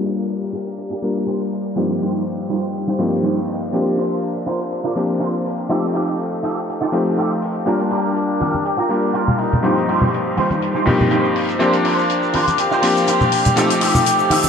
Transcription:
Already playing: G3 A#3 D4 F4 G4 A#4 D5 F5 A#5
0.03 G4 A#4 F5, open hi-hat
0.29 closed hi-hat
0.41 muted clean electric guitar stroke
0.52 G4 A#4 F5, open hi-hat
0.67 closed hi-hat
0.77 muted clean electric guitar stroke, closed hi-hat
0.90 G4 A#4 F5
1.02 G3 A#3 D4 F4 A#4, open hi-hat
1.15 muted clean electric guitar stroke
1.26 G4 A#4 C5, closed hi-hat
1.51 muted clean electric guitar stroke, open hi-hat
1.65 closed hi-hat
1.76 G2 F3 G3 A#3 C4 D#4 F4 G4 C5 G5, closed hi-hat
1.90 closed hi-hat
2.00 G3 D#4 F4 G4 C5, open hi-hat
2.26 closed hi-hat
2.38 muted clean electric guitar stroke
2.49 G3 D#4 F4 G4 C5, open hi-hat
2.63 closed hi-hat
2.74 muted clean electric guitar stroke, closed hi-hat
2.87 G3 D#4 F4 G4 C5
2.98 G2 F3 A#3 C4 D#4 G4, open hi-hat
3.12 muted clean electric guitar stroke
3.23 G3 D#4 F4 G4 C5 G5, closed hi-hat
3.48 D#5, muted clean electric guitar stroke, open hi-hat
3.63 closed hi-hat
3.72 F3 A#3 C4 D4 F4 G4 A#4 C5, closed hi-hat
3.87 closed hi-hat
3.97 D4 F4 A#4 C5, open hi-hat
4.22 closed hi-hat
4.35 muted clean electric guitar stroke
4.46 D4 F4 A#4 C5, open hi-hat
4.60 closed hi-hat
4.71 muted clean electric guitar stroke, closed hi-hat
4.84 D4 F4 A#4 D5
4.95 F3 A#3 C4 D4 G4, open hi-hat
5.08 muted clean electric guitar stroke
5.20 D4 F4 A#4 C5, closed hi-hat
5.45 muted clean electric guitar stroke, open hi-hat
5.58 closed hi-hat
5.69 F3 A3 C4 D#4 F4 G4 A4, closed hi-hat
5.83 closed hi-hat
5.94 D#4 F4 G4 A4, open hi-hat
6.19 closed hi-hat
6.31 muted clean electric guitar stroke, closed hi-hat
6.43 D#4 F4 G4 A4, open hi-hat
6.57 closed hi-hat
6.68 muted clean electric guitar stroke, closed hi-hat
6.81 D#4 F4 G4 A4
6.92 F3 A3 C4 D#4 G4, open hi-hat
7.05 muted clean electric guitar stroke
7.17 D#4 F4 G4 A4, closed hi-hat
7.31 closed hi-hat
7.41 muted clean electric guitar stroke, open hi-hat
7.55 closed hi-hat
7.66 G3 A#3 D4 F4 G4 A#4, closed hi-hat, shaker
7.80 closed hi-hat, shaker
7.91 F4 G4 A#4, open hi-hat
8.05 shaker
8.16 closed hi-hat, shaker
8.28 muted clean electric guitar stroke, shaker
8.40 F4 G4 A#4, open hi-hat, high conga
8.54 closed hi-hat, high conga, shaker
8.64 G4, muted clean electric guitar stroke, closed hi-hat, shaker
8.77 F4 G4 A#4, shaker
8.89 G3 A#3 D4 F4 A#4, open hi-hat
9.02 muted clean electric guitar stroke, shaker
9.13 F4 G4 A#4, closed hi-hat, shaker
9.28 low conga, shaker
9.38 D#4, muted clean electric guitar stroke, open hi-hat
9.52 closed hi-hat, low conga, shaker
9.63 G2 F3 G3 A#3 C4 D#4 F4 G4 C5, closed hi-hat, shaker
9.78 closed hi-hat, shaker
9.87 G3 D#4 F4 G4 C5, open hi-hat
10.01 low conga, shaker
10.13 closed hi-hat, shaker
10.25 muted clean electric guitar stroke, shaker
10.36 G3 D#4 F4 G4 C5, open hi-hat, high conga
10.50 closed hi-hat, high conga, shaker
10.61 muted clean electric guitar stroke, closed hi-hat, shaker
10.74 G3 D#4 F4 G4 C5, shaker
10.85 G2 F3 A#3 C4 D#4 G4, open hi-hat, low conga
10.99 muted clean electric guitar stroke, low conga, shaker
11.10 G3 D#4 F4 G4 C5, closed hi-hat, shaker
11.25 shaker
11.35 muted clean electric guitar stroke, open hi-hat
11.48 closed hi-hat, shaker
11.59 F3 A#3 C4 D4 F4 G4 A#4 C5 F5, closed hi-hat, shaker
11.73 closed hi-hat, shaker
11.84 D4 F4 A#4 C5, open hi-hat
11.99 shaker
12.10 closed hi-hat, shaker
12.22 muted clean electric guitar stroke, shaker
12.33 D4 F4 A#4 C5, open hi-hat, high conga
12.47 closed hi-hat, high conga, shaker
12.58 G4, muted clean electric guitar stroke, closed hi-hat, shaker
12.71 D4 F4 A#4 C5, shaker
12.82 F3 A#3 C4 D4 G4, open hi-hat
12.96 muted clean electric guitar stroke, shaker
13.07 D4 F4 A#4 C5, closed hi-hat, shaker
13.21 low conga, shaker
13.32 muted clean electric guitar stroke, open hi-hat
13.45 closed hi-hat, low conga, shaker
13.56 F3 A3 C4 D#4 F4 G4 A4, closed hi-hat, shaker
13.70 closed hi-hat, shaker
13.81 D#4 F4 G4 A4, open hi-hat
13.95 low conga, shaker
14.06 closed hi-hat, shaker
14.19 muted clean electric guitar stroke, shaker
14.30 D#4 F4 G4 A4, open hi-hat, high conga
14.43 closed hi-hat, high conga, shaker

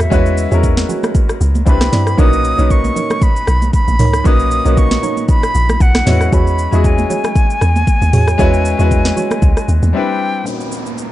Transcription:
Already playing: F#3 G#3 A#3 C#4 E4 F#4
0.00 E5, cross-stick, shaker
0.10 E2 G#3 C#4 E4 F#4 G#4 B4 C#5, kick, shaker
0.26 shaker
0.37 shaker
0.50 E2 G#3 C#4 E4 F#4 G#4 A#4 C#5, shaker
0.63 kick, shaker
0.77 snare, high conga, shaker
0.89 F#4 G#4 C#5, low conga, shaker
1.03 cross-stick, high conga, shaker
1.15 kick, shaker
1.29 cross-stick, shaker
1.41 C#2, shaker
1.55 high conga, shaker
1.66 C2 C4 D4 E4 G4 B4 B5, kick, shaker
1.81 cross-stick, snare, high conga, shaker
1.92 G2 E4 B4 D5, snare, open hi-hat, low conga, shaker
2.07 cross-stick, shaker
2.17 B1 A#2 C#4 D#4 F#4 A#4 B4 C#5 D#6, kick, shaker
2.33 shaker
2.44 shaker
2.57 B1 A#2 C#4 D#4 F#4 A#4 B4 C#5, shaker
2.70 C#6, kick, shaker
2.84 high conga, shaker
2.96 D#4 A#4 C#5, low conga, shaker
3.10 cross-stick, high conga, shaker
3.22 B5, kick, shaker
3.36 shaker
3.47 B1, cross-stick, shaker
3.62 high conga, shaker
3.73 B5, kick, shaker
3.88 A#1, high conga, shaker
3.99 C#2 D#4 A#4 C#5, mid tom, open hi-hat, low conga, shaker
4.13 cross-stick, shaker
4.24 B1 A#2 C#4 D#4 F#4 A#4 B4 C#5 D#6, kick, shaker
4.39 shaker
4.51 shaker
4.64 B1 A#2 C#4 D#4 F#4 A#4 B4 C#5, shaker
4.77 C#6, kick, shaker
4.91 snare, high conga, shaker
5.03 D#4 A#4 C#5, low conga, shaker
5.17 high conga, shaker
5.28 B5, kick, shaker
5.43 cross-stick, shaker
5.55 A#1, shaker
5.69 cross-stick, high conga, shaker
5.80 B1 F#5, kick, shaker
5.95 cross-stick, snare, high conga, shaker
6.05 E2 G#3 C#4 E4 F#4 G#4 B4 C#5, snare, mid tom, open hi-hat, low conga, shaker
6.21 cross-stick, shaker
6.32 E2 F#4 G#4 C#5 B5, kick, shaker
6.47 shaker
6.58 shaker
6.71 E2 G#3 C#4 E4 F#4 G#4 C#5, shaker
6.84 G#5, kick, shaker
6.98 high conga, shaker
7.10 F#4 G#4 C#5, low conga, shaker
7.24 cross-stick, high conga, shaker
7.36 kick, shaker
7.50 shaker
7.61 E2, cross-stick, shaker
7.76 high conga, shaker
7.87 kick, shaker
8.02 D#2, high conga, shaker
8.13 E2 F#4 G#4 C#5, mid tom, open hi-hat, low conga, shaker
8.28 cross-stick, shaker
8.38 E2 G#3 C#4 E4 F#4 G#4 B4 C#5, kick, shaker
8.54 shaker
8.65 shaker
8.78 E2 G#3 C#4 E4 F#4 G#4 B4 C#5, shaker
8.91 kick, shaker
9.05 snare, high conga, shaker
9.16 F#4 G#4 C#5, low conga, shaker
9.31 cross-stick, high conga, shaker
9.42 C#2, kick, shaker
9.57 cross-stick, shaker
9.68 D#2, shaker
9.83 E2, high conga, shaker
9.93 G3 C4 D4 E4 B4 G5
10.43 A#2 C#4 D#4 B5, downlifter, shaker
10.49 F#4 B4
10.60 shaker
10.72 shaker
10.86 shaker
10.98 A#5, shaker

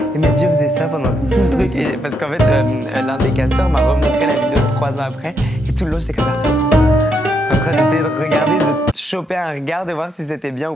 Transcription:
Already playing: D#4
0.11 darbuka ka
0.23 C3 D4, frame drum, darbuka dum
0.52 darbuka ka
0.65 darbuka ka
0.76 C4, darbuka ka
0.93 darbuka ka
1.04 C2, frame drum, darbuka dum
1.31 A#3, darbuka ka
1.59 C2, darbuka ka
1.85 darbuka tek, frame drum
2.12 darbuka tek, frame drum
2.27 darbuka ka
2.39 C2 D#4, riq, darbuka dum, frame drum
2.66 riq, darbuka ka
2.81 riq, darbuka ka
2.95 C4, darbuka ka
3.09 darbuka ka
3.20 C2, riq, frame drum, darbuka dum
3.50 C4, darbuka ka
3.77 D#4
4.02 D4, riq, darbuka tek, frame drum
4.14 D4
4.20 D4
4.29 D4, riq, darbuka tek, frame drum
4.36 D4
4.42 D4, riq, darbuka ka
4.55 C3 C4, riq, frame drum, darbuka dum
4.84 riq, darbuka ka
4.97 riq, darbuka ka
5.10 riq, darbuka ka
5.24 riq, darbuka ka
5.37 C2, riq, darbuka dum
5.65 riq, darbuka ka
5.91 A1, riq, darbuka ka
6.18 A#1 C4 C5, riq, darbuka tek, frame drum
6.34 darbuka ka
6.44 C2 D4 D5, riq, darbuka tek, frame drum
6.59 riq, darbuka ka
6.72 C2 D#4 D#5, riq, frame drum, darbuka dum
6.78 F#5
6.88 D#5
7.00 riq, darbuka ka
7.12 F#4 F#5, riq, darbuka ka
7.25 G4 G5, riq
7.43 darbuka ka
7.52 C3, riq, frame drum
7.56 darbuka dum
7.73 D4 F#5
7.78 D#4 D#5
8.08 darbuka ka
8.32 D4 D5, riq, darbuka tek, frame drum
8.41 D#4
8.46 D4 D5
8.54 D#5
8.60 D5, riq, darbuka tek, frame drum
8.76 darbuka ka
8.87 D#2 C4 C5, riq, frame drum

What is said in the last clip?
Et mes yeux faisaient ça pendant tout le truc. Et- parce qu'en fait, euh, l'un des casteurs m'a remontré la vidéo trois ans après. Et tout le long, j'étais comme ça. En train d'essayer de regarder, de choper un regard, de voir si c'était bien ou